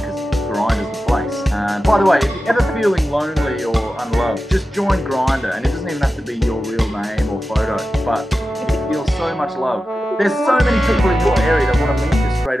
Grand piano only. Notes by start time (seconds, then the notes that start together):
0.16 A4 B4
0.32 D4 F#4 A4 B4
1.07 D4 F#4 A4 B4
1.84 D4 F#4 A4 C#5
2.60 D4 F#4 A4 C#5
3.21 A4 C#5
3.36 D4 F#4 A4 C#5
4.12 D4 F#4 A4 C#5
4.88 D4 F#4 A4 B4
5.64 D4 F#4 A4 B4
6.26 A4 B4
6.40 D4 F#4 A4 B4
7.17 D4 F#4 A4 B4
7.93 D4 F#4 A4 C#5
8.69 D4 F#4 A4 C#5
10.98 D4 F#4 A4 B4
11.74 D4 F#4 A4 B4
12.35 A4 B4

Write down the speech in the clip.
because Grindr's the place. Uh, by the way, if you're ever feeling lonely or unloved, just join Grindr, and it doesn't even have to be your real name or photo, but you feel so much love. There's so many people in your area that want to meet you straight